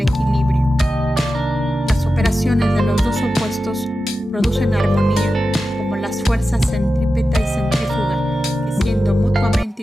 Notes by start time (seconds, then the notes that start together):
0.03 C3 A#3
0.08 C2 D#3, kick, closed hi-hat
0.13 A5
0.79 G4 D#5, kick, closed hi-hat
1.17 F4 D5, snare, closed hi-hat
1.34 D4 A#4
1.88 F1, kick, closed hi-hat
2.21 G3 F4
2.26 G1 A4, kick, closed hi-hat
2.31 A#3
2.62 F4 D5
2.79 C5
2.98 D4 A#4, kick, closed hi-hat
3.16 C4 A4
3.35 snare, closed hi-hat
4.07 closed hi-hat
4.39 G3 F4
4.44 G1 A4, kick, closed hi-hat
4.49 B4
4.56 C5
4.80 F4 D5
4.97 C5
5.16 D4 A#4, closed hi-hat
5.35 C4 A4
5.54 snare, closed hi-hat
6.25 A#1, kick, closed hi-hat
6.58 C3 A#3
6.62 C2 D#3, kick, closed hi-hat
6.68 C5
7.35 G4 D#5, kick, closed hi-hat
7.71 F4 D5, snare, closed hi-hat
7.90 D4 A#4
8.44 closed hi-hat
8.77 G3 F4, closed hi-hat
8.81 G1 A4 A#4, kick
8.87 C5
9.36 A4 F5
9.53 F4 D5, kick, closed hi-hat